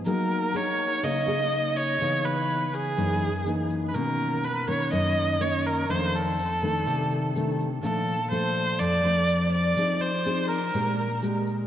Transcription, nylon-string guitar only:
0.06 F#3 A#3 D#4 G#4
0.53 A#3 D#4 G#4
1.03 C#3 A#3 D#4 G#4
1.27 A#3 D#4 G#4
2.00 C#3 E3 B3 D#4
2.97 F#2 E3 A#3 D#4
3.46 E3 A#3 D#4
3.94 B2 D#3 A#3 C#4
4.67 D#3 A#3 C#4
4.92 F#2
5.40 D#3 A#3 C#4
5.89 F2 D#3 A3 D4
6.62 D#3 A3 D4
6.87 C3
7.35 D#3 A3 D4
7.83 A#2 F3 A3 D4
8.31 F3 A3 D4
8.80 F2
9.04 F3 A3 D4
9.77 F3 C4 D#4 G#4
10.25 C4 D#4 G#4
10.74 A#2 G#3 D4 G4
11.22 G#3 D4 G4

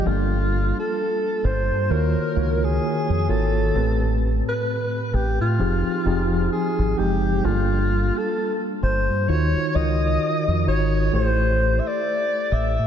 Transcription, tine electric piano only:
0.05 G3 A#3 D4 F4 A4
1.89 D#3 A#3 F4 F#4 C#5
2.36 D#3 A#3 F4 F#4 C#5
3.28 D#3 A#3 F4 F#4 C#5
3.74 A2 A3 C4 G4 B4
5.58 F3 C4 D#4 G4 G#4
6.05 F3 C4 D#4 G4 G#4
6.97 F3 G#3 C4 D#4 G4
7.43 G3 A#3 D4 F4 A4
9.28 D#3 D#4 F4 F#4 C#5
9.74 D#3 D#4 F4 F#4 A#4
10.66 D#3 D#4 F4 F#4 C#5
11.13 A3 E4 G4 A4 C5

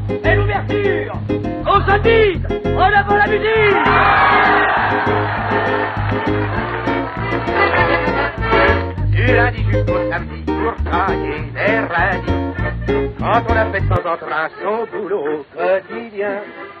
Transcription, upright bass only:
0.24 G#1
0.54 G#1
1.14 G#1
1.29 G#1
1.44 G1
1.59 F1
1.75 F1
2.35 F1
2.65 F1
2.95 F1
3.56 F1
3.86 F1
4.16 G#1
4.77 G#1
5.06 G#1
5.37 G#1
5.97 G#1
6.27 G#1
6.56 A#1
7.17 A#1
7.47 F2
7.78 A#1
8.38 A#1
8.67 F2
8.98 G#1
9.58 G#1
9.88 A#1
10.18 D#2
10.78 D#2
11.08 A#1
11.38 A#1
11.98 A#1
12.28 F2
12.58 A#1
13.19 A#1
13.49 F2
13.79 G#1

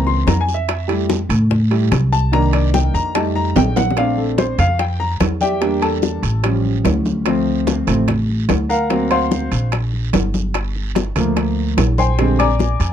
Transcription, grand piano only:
Already playing: E3 A#3 C4
0.07 C6
0.27 A#5
0.41 G#5
0.54 E5
0.88 G3 A3 E4
1.71 G3 A3 E4
2.13 A5
2.32 D#3 A#3 D4 A#5
2.54 D5
2.74 G5
2.94 A#5
3.15 G3 A3 D#4 A5
3.36 A#5
3.57 G5
3.77 F#5
3.96 A3 C4 D4 F5
4.18 A4
4.39 C5
4.59 F5
4.79 G5
5.00 A#5
5.41 G4 D5 E5 G5
5.61 G3 A#3 D4
5.82 A4 A5
6.43 F3 G3 C#4
7.25 F3 A3 C4
7.87 F3 A3 C4
8.69 A#4 F5 F#5 A#5
8.90 F#3 A#3 C4
9.11 C5 F5 F#5 C6
11.16 F3 A3 A#3
11.98 C5 G5 G#5 C6
12.18 D3 G3 G#3 C4
12.39 D5 G#5 A#5 D6

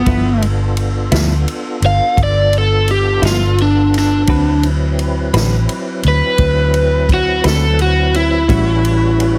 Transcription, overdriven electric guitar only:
Already playing: B3
1.86 F5
2.23 D5
2.58 A4
2.91 G4
3.26 F4
3.62 D4
3.98 D4
6.08 B4
7.13 F#4
7.46 A4
7.82 F#4
8.16 E4

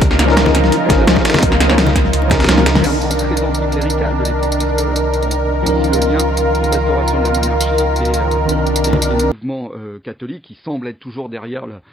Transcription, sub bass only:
0.02 C#2
0.90 G#1
0.99 G#1
1.07 C#2
1.43 C#2
2.13 C#2
2.48 C#2
2.84 C2
5.66 C#2
8.49 C2

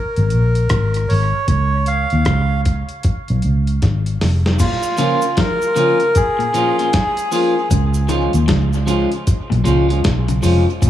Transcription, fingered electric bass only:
0.18 G#1
0.33 A#1
0.71 G#1
1.11 G#1
1.49 C#2
2.13 D#2
2.27 C#2
3.30 B1
3.45 C#2
3.83 G#1
4.23 F1
7.71 C#2
8.34 D#2
8.49 C#2
9.52 B1
9.66 C#2
10.06 B1
10.44 F1
10.83 A#1

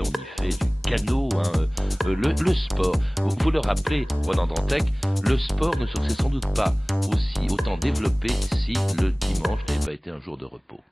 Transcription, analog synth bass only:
0.38 G1
0.84 G1
1.31 G2
1.77 G1
2.24 D2
2.70 G1
3.17 G2
3.63 G1
4.10 D2
4.56 G1
5.03 G2
5.49 G1
5.96 D2
6.42 G1
6.89 G2
7.35 G1
7.82 D2
8.28 G1
8.75 G2
9.21 G1
9.68 D2

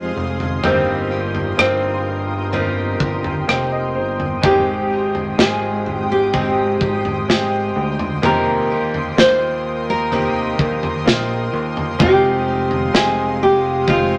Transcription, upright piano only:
Already playing: G#3 C4 D#4 F4 G#4
0.63 G2 G3 A#3 C4 D#4 G4
1.57 A#3 C4 D#4 F4
2.52 A#3 C4 D#4 F4
3.47 A#3 C4 D#4 G4 G5
3.72 D#5
3.95 C5
4.42 G#2 D#3 G#3 C4 D#4 G4
5.37 G#3 C4 D#4 F4
6.33 G#3 C4 D#4 G4
7.28 G#3 C4 D#4 G4
8.22 A#2 A#3 C4 D#4 G4
9.17 A#3 C4 D#4 F4
10.11 A#3 C4 D#4 G4
11.05 A#3 C4 D#4 F4
11.99 C3 G#3 C4 D#4 F4
12.93 G#3 C4 D#4 G5
13.87 G#3 C4 D#4 G4

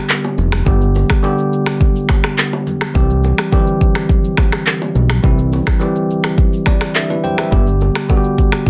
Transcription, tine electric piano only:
Already playing: D3 G3 B3 G4
0.65 D3 G3 B3 G4
1.22 D3 G3 B3 G4
2.94 E3 G3 C4 G4
3.51 D3 G3 C4 G4
3.58 E3
5.22 E3 G3 C4 E4
5.80 E3 G3 C4 G4
6.66 D5
6.95 D4 G4 E5
7.10 E4 B4
7.24 G4 C5 G5
7.39 B4 E5
7.51 D3 G3 B3 G4
8.08 D3 G3 B3 F#4
8.17 G4

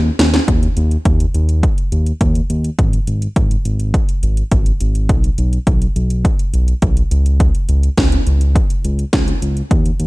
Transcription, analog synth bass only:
Already playing: D#2
0.19 D#2
0.48 D#2
0.77 D#2
1.05 D#2
1.34 D#2
1.92 D#2
2.21 D#2
2.50 D#2
2.79 G#1
3.07 G#1
3.36 G#1
3.65 G#1
4.23 G#1
4.52 G#1
4.81 G#1
5.09 B1
5.38 B1
5.67 B1
5.96 B1
6.54 B1
6.82 B1
7.11 C#2
7.69 C#2
7.98 C#2
8.27 C#2
8.84 C#2
9.13 C#2
9.42 C#2
9.71 D#2
10.00 D#2

